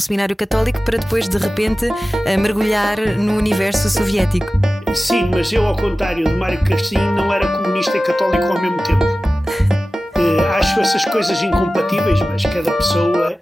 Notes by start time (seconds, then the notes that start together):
0.51 G1 D4
0.74 A#4
0.98 G1 D4
1.21 A#4
1.33 G2
1.43 D4
1.67 F1 A#4
1.90 F4
2.02 G1
2.14 A#4
2.37 G1 D4
2.61 A#4
2.71 F1
2.84 D4
3.05 A#1 A#4
3.29 D4
3.41 G2
3.52 A#4
3.74 G1 D4
3.97 A#4
4.19 G1 D4
4.41 A#4
4.54 G2
4.64 D4
4.87 F1 A#4
5.10 F4
5.22 G1
5.33 A#4
5.56 G1 D4
5.78 A#4
5.91 F1
6.02 D4
6.26 A#1 A#4
6.49 D4
6.61 G2
6.72 A#4
6.95 G2 D4 A#4
7.19 F2 A#4
7.41 G3 D4 D5
7.65 A#4
7.86 D4 C5
8.10 A#4
8.33 G3 F4
8.55 A#4
8.79 G2 D4
8.91 G2
9.01 G2 A#4
9.24 D2 D4
9.47 A#4
9.60 G2
9.71 D4
9.94 A#4
10.15 G2 D4 D5
10.39 F2 A#4
10.61 G3 D4 G5
10.83 A#4
11.06 D4 F5
11.13 D#5
11.22 F5
11.29 A#4
11.52 G3 F4
11.75 A#4 D5
11.98 G2 D4
12.11 G2
12.21 G2 A#4
12.45 D2 D4
12.68 A#4 D5
12.79 G2
12.90 D4
13.14 A#4 D#5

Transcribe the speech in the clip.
seminário católico para depois de repente mergulhar no universo soviético. Sim, mas eu, ao contrário do Mário Castinho, não era comunista e católico ao mesmo tempo. Eh, acho essas coisas incompatíveis, mas cada pessoa